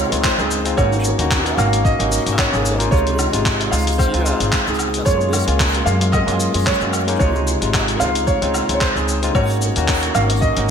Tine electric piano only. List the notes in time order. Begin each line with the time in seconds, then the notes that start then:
0.10 G#3 C4 D#4 F4
0.38 G#3 C4 D#4 G#4
0.64 G#3 C4 D#4 F4
0.77 A#3 C#4 D#4 F#4
1.18 A#3 C#4 D#4 F#4
1.57 A#3 C#4 D#4 F#4
1.99 A#3 C#4 D#4 F#4
2.26 A#3 C#4 D#4 F#4
2.52 A#3 C#4 D#4 G#4
2.78 A#3 C#4 D#4 F4
2.91 C3 G#3 D#4 F4
3.32 C3 G#3 D#4 F4
3.71 G#3 C4 D#4 F4
4.12 G#3 C4 D#4 F4
4.25 G#3 C4 D#4 F4
4.67 G#3 C4 D#4 G#4
5.05 G#3 A#3 C#4 F4
5.46 G#3 A#3 C#4 F4
5.85 G#3 A#3 C#4 F4
6.26 G#3 A#3 C#4 F4
6.53 G#3 A#3 C#4 F4
6.81 G#3 A#3 C#4 F#4
7.07 G#3 A#3 C#4 D#4
7.19 C3 G#3 D#4 F4
7.61 C3 G#3 D#4 F4
8.00 G#3 C4 D#4 F4
8.41 G#3 C4 D#4 F4
8.68 G#3 C4 D#4 F4
8.95 G#3 C4 D#4 G#4
9.22 G#3 C4 D#4 F4
9.34 A#3 C#4 D#4 F#4
9.76 A#3 C#4 D#4 F#4
10.15 A#3 C#4 D#4 F#4
10.56 A#3 C#4 D#4 F#4